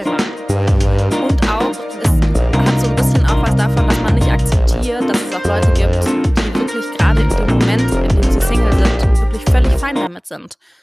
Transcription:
0.00 4.52 D#4 medium
0.00 10.07 A#4 medium
0.00 1.57 C5 medium
0.00 5.77 F5 medium
0.05 0.16 D4 medium
0.05 0.16 D#4 medium
0.05 0.16 F4 medium
0.05 0.16 A#4 medium
0.05 cabasa soft
0.14 5.49 D5 medium
0.19 snare loud
0.19 closed hi-hat medium
0.19 cabasa medium
0.37 cabasa soft
0.49 1.09 G2 medium
0.49 cabasa loud
0.68 kick loud
0.68 closed hi-hat medium
0.68 cabasa soft
0.81 closed hi-hat medium
0.81 cabasa medium
0.98 closed hi-hat soft
0.98 cabasa soft
1.11 1.32 D4 loud
1.11 1.32 D#4 medium
1.11 1.32 F4 medium
1.11 1.32 A#4 loud
1.11 snare soft
1.11 cabasa medium
1.29 kick medium
1.29 closed hi-hat soft
1.29 cabasa soft
1.42 snare loud
1.42 closed hi-hat medium
1.42 cabasa medium
1.60 1.70 D4 medium
1.60 1.70 D#4 medium
1.60 1.70 F4 medium
1.60 1.70 A#4 medium
1.60 snare medium
1.60 cabasa soft
1.73 cabasa loud
1.91 cabasa soft
2.04 2.33 D#2 loud
2.04 kick loud
2.04 closed hi-hat medium
2.04 cabasa medium
2.22 snare medium
2.22 closed hi-hat soft
2.22 cabasa soft
2.35 2.50 A#1 loud
2.35 cabasa medium
2.53 2.95 C2 loud
2.53 3.25 D4 medium
2.53 3.25 D#4 medium
2.53 3.25 F4 medium
2.53 3.25 A#4 loud
2.53 closed hi-hat soft
2.53 cabasa soft
2.66 snare loud
2.66 closed hi-hat medium
2.66 cabasa medium
2.84 closed hi-hat medium
2.84 cabasa soft
2.97 3.43 C2 loud
2.97 cabasa loud
3.15 kick loud
3.15 closed hi-hat medium
3.15 cabasa soft
3.28 3.42 D4 medium
3.28 3.42 D#4 medium
3.28 3.42 F4 medium
3.28 3.42 A#4 medium
3.28 closed hi-hat medium
3.28 cabasa soft
3.46 3.88 C2 loud
3.46 closed hi-hat soft
3.46 cabasa soft
3.59 cabasa medium
3.77 4.18 D4 medium
3.77 4.18 D#4 medium
3.77 4.18 F4 medium
3.77 4.18 A#4 loud
3.77 kick medium
3.77 closed hi-hat soft
3.77 cabasa soft
3.88 4.05 B1 loud
3.88 snare loud
3.88 closed hi-hat medium
3.88 cabasa soft
4.08 4.50 C2 loud
4.08 kick loud
4.08 closed hi-hat soft
4.08 cabasa soft
4.21 4.35 D4 medium
4.21 4.35 D#4 medium
4.21 4.35 F4 medium
4.21 4.35 A#4 loud
4.21 kick medium
4.21 cabasa loud
4.39 closed hi-hat soft
4.39 cabasa soft
4.52 4.81 A#1 loud
4.52 9.47 D4 medium
4.52 kick loud
4.52 closed hi-hat medium
4.52 cabasa medium
4.70 cabasa soft
4.75 10.07 C5 medium
4.83 cabasa medium
5.00 5.11 C4 medium
5.00 5.11 D4 medium
5.00 5.11 F4 medium
5.00 5.11 A4 medium
5.00 cabasa soft
5.14 snare loud
5.14 closed hi-hat medium
5.14 cabasa medium
5.31 5.76 C5 medium
5.31 closed hi-hat medium
5.31 cabasa soft
5.44 6.05 F2 loud
5.44 cabasa loud
5.62 kick loud
5.62 closed hi-hat medium
5.62 cabasa soft
5.75 closed hi-hat medium
5.75 cabasa soft
5.93 closed hi-hat soft
5.93 cabasa soft
6.06 6.27 C4 loud
6.06 6.27 D4 medium
6.06 6.27 F4 medium
6.06 6.27 A4 loud
6.06 snare soft
6.06 cabasa medium
6.24 kick medium
6.24 closed hi-hat soft
6.24 cabasa soft
6.37 snare loud
6.37 closed hi-hat medium
6.37 cabasa medium
6.55 6.65 C4 medium
6.55 6.65 D4 medium
6.55 6.65 F4 medium
6.55 6.65 A4 medium
6.55 snare medium
6.55 cabasa soft
6.68 6.91 A#4 medium
6.68 cabasa medium
6.86 cabasa soft
6.99 7.28 D2 loud
6.99 7.48 A#4 loud
6.99 kick loud
6.99 closed hi-hat medium
6.99 cabasa medium
7.17 snare medium
7.17 cabasa soft
7.30 7.45 F1 loud
7.30 cabasa loud
7.48 7.90 A#1 loud
7.48 8.20 C4 medium
7.48 8.20 D4 medium
7.48 8.20 F4 medium
7.48 8.20 A4 loud
7.48 cabasa soft
7.61 snare loud
7.61 closed hi-hat medium
7.61 cabasa medium
7.79 7.99 A#4 medium
7.79 closed hi-hat medium
7.79 cabasa soft
7.92 8.52 F1 loud
7.92 cabasa medium
8.10 kick loud
8.10 closed hi-hat medium
8.10 cabasa soft
8.23 8.37 C4 medium
8.23 8.37 D4 medium
8.23 8.37 F4 medium
8.23 8.37 A4 medium
8.23 closed hi-hat medium
8.23 cabasa medium
8.41 9.27 G4 loud
8.41 closed hi-hat soft
8.41 cabasa soft
8.54 9.14 A#1 loud
8.54 cabasa medium
8.72 8.82 C4 loud
8.72 8.82 D4 medium
8.72 8.82 F4 medium
8.72 8.82 A4 loud
8.72 kick medium
8.72 closed hi-hat soft
8.72 cabasa soft
8.78 closed hi-hat soft
8.85 snare loud
8.85 closed hi-hat medium
8.85 cabasa medium
8.94 closed hi-hat soft
9.03 kick loud
9.03 cabasa soft
9.15 cabasa medium
9.34 cabasa soft
9.46 9.76 C2 loud
9.46 10.07 D#4 medium
9.46 kick loud
9.46 closed hi-hat medium
9.46 cabasa medium
9.64 snare medium
9.64 cabasa soft
9.74 10.07 F5 medium
9.78 cabasa medium
9.96 10.06 D4 medium
9.96 10.06 D#4 medium
9.96 10.06 F4 medium
9.96 10.06 A#4 loud
9.96 cabasa soft

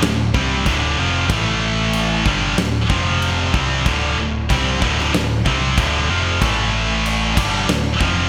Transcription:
0.02 0.32 D1 medium
0.02 0.28 D2 medium
0.02 0.29 A2 medium
0.02 snare loud
0.02 crash medium
0.34 0.64 C2 medium
0.34 0.66 C3 medium
0.34 0.66 G3 medium
0.34 0.66 C4 medium
0.34 kick loud
0.66 0.96 D1 medium
0.66 0.97 D2 medium
0.66 0.98 A2 medium
0.66 0.98 D3 medium
0.66 kick loud
0.66 crash medium
0.98 1.28 F1 medium
0.98 1.29 F2 medium
0.98 1.30 C3 loud
0.98 1.30 F3 loud
1.29 2.22 A1 loud
1.29 2.25 A2 loud
1.29 2.25 E3 loud
1.29 2.25 A3 loud
1.29 kick loud
1.29 crash medium
1.93 crash medium
2.26 2.56 G1 medium
2.26 2.57 G2 medium
2.26 2.57 D3 loud
2.26 2.58 G3 loud
2.26 kick loud
2.58 2.88 D1 medium
2.58 2.83 D2 medium
2.58 2.84 A2 medium
2.58 snare loud
2.58 crash medium
2.89 3.50 F1 medium
2.89 3.52 F2 medium
2.89 3.51 C3 loud
2.89 3.53 F3 loud
2.89 kick loud
3.22 crash medium
3.53 3.84 C2 medium
3.53 3.84 C3 medium
3.53 3.85 G3 medium
3.53 3.85 C4 loud
3.53 kick loud
3.85 4.15 D1 loud
3.85 4.16 D2 loud
3.85 4.17 A2 loud
3.85 4.17 D3 loud
3.85 kick loud
3.85 crash medium
4.18 4.47 D1 medium
4.18 4.43 D2 medium
4.18 4.44 A2 medium
4.49 4.80 C2 loud
4.49 4.80 C3 medium
4.49 4.81 G3 loud
4.49 4.81 C4 loud
4.49 kick loud
4.49 crash medium
4.80 5.11 D1 medium
4.80 5.12 D2 medium
4.80 5.12 A2 loud
4.80 5.12 D3 loud
4.80 kick loud
4.99 snare soft
5.14 5.43 D1 medium
5.14 5.39 D2 medium
5.14 5.39 A2 medium
5.14 snare loud
5.14 crash medium
5.45 5.75 C2 medium
5.45 5.76 C3 medium
5.45 5.77 G3 medium
5.45 5.77 C4 loud
5.45 kick loud
5.77 6.07 D1 medium
5.77 6.08 D2 medium
5.77 6.08 A2 loud
5.77 6.09 D3 loud
5.77 kick loud
5.77 crash medium
6.09 6.39 F1 loud
6.09 6.40 F2 medium
6.09 6.40 C3 loud
6.09 6.41 F3 loud
6.41 7.33 A1 loud
6.41 7.36 A2 loud
6.41 7.36 E3 loud
6.41 7.36 A3 loud
6.41 kick loud
6.41 crash medium
7.06 crash medium
7.37 7.67 G1 medium
7.37 7.68 G2 loud
7.37 7.68 D3 medium
7.37 7.69 G3 loud
7.37 kick loud
7.37 crash loud
7.69 7.98 D1 medium
7.69 7.95 D2 medium
7.69 7.95 A2 medium
7.69 snare loud
7.69 crash medium
8.01 8.29 F1 medium
8.01 8.29 F2 medium
8.01 8.29 C3 medium
8.01 8.29 F3 medium
8.01 kick loud

